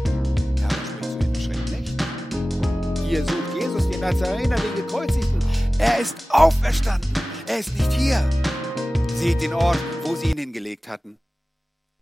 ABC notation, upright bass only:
X:1
M:4/4
L:1/16
Q:"Swing 16ths" 1/4=93
K:Cm
V:1 name="Upright bass" clef=bass
C,,4 z3 B,,,4 C,, z2 F,,,2- | F,,,4 z3 A,,,4 G,,, z3 =E,,, | F,,,4 z3 F,,,4 G,,, z3 =B,,, | C,,4 z3 B,,,4 C,, z3 =B,,, |]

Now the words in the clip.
Er aber spricht zu ihnen, erschreckt nicht. Ihr sucht Jesus, den Nazarener, den Gekreuzigten. Er ist auferstanden. Er ist nicht hier. Seht den Ort, wo sie ihn hingelegt hatten.